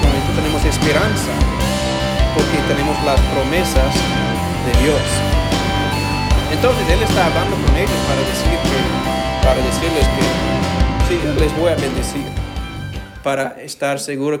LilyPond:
<<
  \new Staff \with { instrumentName = "Lead electric guitar" } { \time 4/4 \key g \mixolydian \tempo 4 = 153 g''2. r4 | d''4. e''8 g''4 a''4 | g''2. r4 | d''4. e''8 g''4 a''4 |
g''2. r4 | d''4. e''8 g''8 g''8 e''4 | e''2. r4 | c''4. d''8 g''2~ |
g''2. r4 | }
  \new Staff \with { instrumentName = "Tonewheel organ" } { \time 4/4 \key g \mixolydian r1 | r1 | r1 | <g d' a'>1~ |
<g d' a'>2.~ <g d' a'>8 <c' g' d''>8~ | <c' g' d''>1~ | <c' g' d''>1 | r1 |
r1 | }
  \new Staff \with { instrumentName = "Distorted electric guitar" } { \clef bass \time 4/4 \key g \mixolydian <g, d g>4 <g, d g>8 <g, d g>8 <g, d g>4 <g, d g>8 <c g c'>8 | <c g c'>4 <c g c'>8 <c g c'>8 <c g c'>4 <c g c'>8 <c g c'>8 | <c g c'>4 <c g c'>8 <c g c'>8 <c g c'>4 <c g c'>8 <c g c'>8 | <g, d g>4 <g, d g>8 <g, d g>8 <g, d g>4 <g, d g>8 <g, d g>8 |
<g, d g>4 <g, d g>8 <g, d g>8 <g, d g>4 <g, d g>8 <c g c'>8 | <c g c'>4 <c g c'>8 <c g c'>8 <c g c'>4 <c g c'>8 <c g c'>8 | <c g c'>4 <c g c'>8 <c g c'>8 <c g c'>4 <c g c'>8 <c g c'>8 | <g, d g>8 <g, d>8 <c g c'>8 <g, d>8 <a, e a>8 <c g c'>8 <g, d>8 <g, d g>8 |
<a, e a>8 <g, d>8 <g d' g'>8 <f, c f>2 <c g c'>8 | }
  \new Staff \with { instrumentName = "Distorted electric guitar" } { \clef bass \time 4/4 \key g \mixolydian <g, d g>4 <g, d g>8 <g, d g>8 <g, d g>4 <g, d g>8 <c g c'>8 | <c g c'>4 <c g c'>8 <c g c'>8 <c g c'>4 <c g c'>8 <c g c'>8 | <c g c'>4 <c g c'>8 <c g c'>8 <c g c'>4 <c g c'>8 <c g c'>8 | <g, d g>4 <g, d g>8 <g, d g>8 <g, d g>4 <g, d g>8 <g, d g>8 |
<g, d g>4 <g, d g>8 <g, d g>8 <g, d g>4 <g, d g>8 <c g c'>8 | <c g c'>4 <c g c'>8 <c g c'>8 <c g c'>4 <c g c'>8 <c g c'>8 | <c g c'>4 <c g c'>8 <c g c'>8 <c g c'>4 <c g c'>8 <c g c'>8 | <g, d g>8 <g, d>8 <c g c'>8 <g, d>8 <a, e a>8 <c g c'>8 <g, d>8 <g, d g>8 |
<a, e a>8 <g, d>8 <g d' g'>8 <f, c f>2 <c g c'>8 | }
  \new Staff \with { instrumentName = "Fingered electric bass" } { \clef bass \time 4/4 \key g \mixolydian g,,8 g,,8 g,,8 g,,8 g,,8 g,,8 d,8 c,8 | c,8 c,8 c,8 c,8 c,8 c,8 c,8 c,8 | c,8 c,8 c,8 c,8 c,8 c,8 f,8 fis,,8 | g,,8 g,,8 g,,8 g,,8 g,,8 g,,8 g,,8 g,,8 |
g,,8 g,,8 g,,8 g,,8 g,,8 g,,8 d,8 c,8 | c,8 c,8 c,8 c,8 c,8 c,8 c,8 c,8 | c,8 c,8 c,8 c,8 c,8 c,8 f,8 a,,8 | g,,8 g,,8 c,8 g,,8 a,,8 c,8 g,,8 g,,8 |
a,,8 g,,8 g,8 f,,2 c,8 | }
  \new DrumStaff \with { instrumentName = "Drums" } \drummode { \time 4/4 <hho bd>8. sn16 hho8 bd8 <hho sn>4 hho8 bd8 | cymc4 hho8 bd8 <hho sn>4 hho4 | <hho bd>4 hho8 bd8 <hho sn>4 hho4 | <cymc bd>8. sn16 hho8 bd8 <hho sn>4 hho4 |
<hho bd>8. sn16 hho8 bd8 <hho sn>4 hho8 bd8 | cymc8. sn16 hho8 bd8 <hho sn>4 hho4 | <hho bd>8. sn16 hho8 bd8 <hho sn>4 sn8 bd8 | <cymc bd>8 hho8 <hho bd>8 hho8 <hho sn>8 <hho bd>8 hho8 <hho bd>8 |
<hho bd>8 hho8 <hho bd>8 <hho bd>8 sn4 toml8 tomfh8 | }
>>